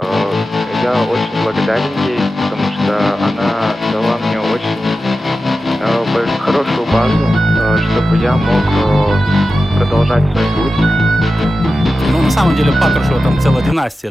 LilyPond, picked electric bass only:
\new Staff \with { instrumentName = "Picked electric bass" } { \clef bass \time 4/4 \key g \lydian \tempo 4 = 140 r1 | r1 | r1 | r1 |
a,,8 a,,8 a,,8 a,,8 a,,8 a,,8 d,8 g,,8 | g,,8 g,,8 g,,8 g,,8 g,,8 g,,8 g,,8 g,,8 | a,,8 a,,8 a,,8 a,,8 a,,8 a,,8 d,8 c,8 | c,8 c,8 c,8 c,8 c,8 c,8 c,8 c,8 | }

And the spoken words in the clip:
Я очень благодарен ей, потому что она дала мне очень хорошую базу, чтобы я мог продолжать свой путь но на самом деле Патрушева там целая династия